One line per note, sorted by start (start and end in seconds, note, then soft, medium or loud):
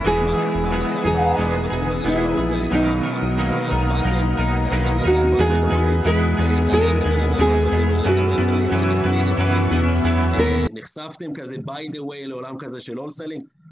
0.00 0.38 E3 medium
0.00 0.71 B3 medium
0.00 1.05 E4 medium
0.00 2.68 E6 medium
0.04 0.34 E1 loud
0.04 0.38 G#3 medium
0.04 0.39 B3 medium
0.04 0.38 D#4 medium
0.04 0.36 G#4 medium
0.04 1.06 G#4 medium
0.04 2.69 B4 medium
0.04 2.69 G#5 medium
0.04 5.34 D#6 medium
0.38 2.78 G#3 medium
0.38 0.71 B3 soft
0.38 0.72 D#4 soft
0.38 0.71 G#4 soft
0.55 0.84 E1 medium
0.71 1.05 E3 medium
0.71 1.05 G#3 medium
0.71 1.06 B3 medium
0.71 1.05 D#4 medium
0.71 1.03 G#4 medium
1.04 1.34 E1 medium
1.04 1.37 B3 soft
1.04 1.38 D#4 soft
1.04 1.38 G#4 soft
1.04 2.09 G#4 medium
1.37 1.68 E1 medium
1.37 1.71 G#3 medium
1.37 1.72 B3 medium
1.37 1.72 D#4 medium
1.37 1.69 G#4 medium
1.70 2.01 E1 medium
1.70 2.04 B3 soft
1.70 2.06 D#4 soft
1.70 2.04 G#4 soft
2.04 2.34 E1 loud
2.04 2.38 E3 medium
2.04 2.38 G#3 medium
2.04 2.39 B3 medium
2.04 2.74 E4 medium
2.04 2.36 G#4 medium
2.37 2.68 A#1 medium
2.37 2.71 B3 soft
2.37 2.71 G#4 soft
2.71 3.01 B1 loud
2.71 3.05 B2 medium
2.71 3.05 D#3 medium
2.71 3.05 F#3 medium
2.71 3.05 B3 medium
2.71 3.04 D#4 medium
2.71 4.69 D#4 medium
2.71 3.02 A#4 medium
2.71 5.36 F#5 medium
2.71 5.35 A#5 medium
3.03 3.37 F#3 soft
3.03 3.37 B3 soft
3.03 3.38 D#4 soft
3.03 3.37 A#4 soft
3.22 3.51 B1 medium
3.37 3.71 B2 medium
3.37 3.71 D#3 medium
3.37 3.72 F#3 medium
3.37 4.04 A#3 medium
3.37 3.72 B3 medium
3.37 3.71 D#4 medium
3.37 3.70 A#4 medium
3.71 4.01 B1 loud
3.71 4.03 F#3 soft
3.71 4.04 B3 soft
3.71 4.05 D#4 medium
3.71 4.05 A#4 medium
4.04 4.34 B1 loud
4.04 4.38 F#3 medium
4.04 4.71 A#3 medium
4.04 4.38 B3 medium
4.04 4.37 D#4 medium
4.04 4.36 A#4 medium
4.37 4.68 B1 medium
4.37 4.71 F#3 soft
4.37 4.71 B3 soft
4.37 4.71 D#4 soft
4.37 4.71 A#4 soft
4.71 5.01 B1 medium
4.71 5.05 B2 medium
4.71 5.05 D#3 medium
4.71 5.05 F#3 medium
4.71 5.45 A#3 medium
4.71 5.05 B3 medium
4.71 5.04 D#4 medium
4.71 5.02 A#4 medium
5.04 5.35 D#2 medium
5.04 5.38 F#3 soft
5.04 5.38 B3 soft
5.04 5.38 D#4 medium
5.04 5.41 F#4 medium
5.04 5.38 A#4 medium
5.38 5.68 E2 loud
5.38 5.72 E3 medium
5.38 5.72 G#3 medium
5.38 10.67 B3 medium
5.38 5.72 B3 medium
5.38 5.71 D#4 medium
5.38 6.06 G#4 medium
5.38 5.69 G#4 medium
5.38 8.02 G#5 medium
5.38 8.02 D#6 medium
5.38 10.67 E6 medium
5.70 6.01 E2 loud
5.70 6.04 B3 soft
5.70 6.05 D#4 soft
5.70 6.04 G#4 soft
6.05 6.34 E2 loud
6.05 6.38 E3 medium
6.05 6.38 G#3 medium
6.05 6.39 B3 medium
6.05 6.38 D#4 medium
6.05 6.36 G#4 medium
6.05 6.73 B4 loud
6.37 6.68 E2 loud
6.37 6.71 B3 soft
6.37 6.72 D#4 soft
6.37 6.71 G#4 medium
6.70 7.01 E2 loud
6.70 7.04 G#3 medium
6.70 7.05 B3 medium
6.70 7.05 D#4 medium
6.70 7.03 G#4 medium
6.70 7.40 A#4 loud
7.04 7.35 D#2 medium
7.04 7.38 B3 soft
7.04 7.38 D#4 soft
7.04 7.38 G#4 soft
7.38 7.68 D#2 loud
7.38 7.72 G#3 medium
7.38 7.72 B3 medium
7.38 7.72 D#4 medium
7.38 7.70 G#4 medium
7.38 8.08 G#4 medium
7.71 8.01 E2 medium
7.71 8.05 B3 medium
7.71 8.06 D#4 medium
7.71 8.05 G#4 soft
8.04 10.67 F#2 medium
8.04 8.35 F#2 loud
8.04 8.38 F#3 medium
8.04 8.38 C#4 medium
8.04 8.38 E4 medium
8.04 10.02 F#4 medium
8.04 8.37 B4 medium
8.04 10.67 F#5 medium
8.04 10.67 C#6 medium
8.38 8.68 F#2 medium
8.38 9.05 B3 medium
8.38 8.71 C#4 soft
8.38 8.71 E4 soft
8.38 8.71 B4 medium
8.71 9.01 F#2 loud
8.71 9.38 E3 medium
8.71 9.04 F#3 medium
8.71 9.05 C#4 medium
8.71 9.05 E4 medium
8.71 9.03 B4 medium
9.04 9.34 F#2 loud
9.04 9.71 B3 medium
9.04 9.38 C#4 soft
9.04 9.39 E4 medium
9.04 9.38 B4 medium
9.37 9.68 F#2 loud
9.37 10.67 E3 medium
9.37 9.71 F#3 medium
9.37 9.72 C#4 medium
9.37 9.72 E4 medium
9.37 9.70 B4 medium
9.71 10.01 E2 medium
9.71 10.38 B3 medium
9.71 10.04 C#4 soft
9.71 10.05 E4 soft
9.71 10.05 B4 medium
10.04 10.34 E2 loud
10.04 10.38 F#3 loud
10.04 10.39 C#4 loud
10.04 10.38 E4 medium
10.04 10.39 B4 loud
10.38 10.67 D#2 medium
10.38 10.67 B3 medium
10.38 10.67 E4 soft
10.38 10.67 A#4 loud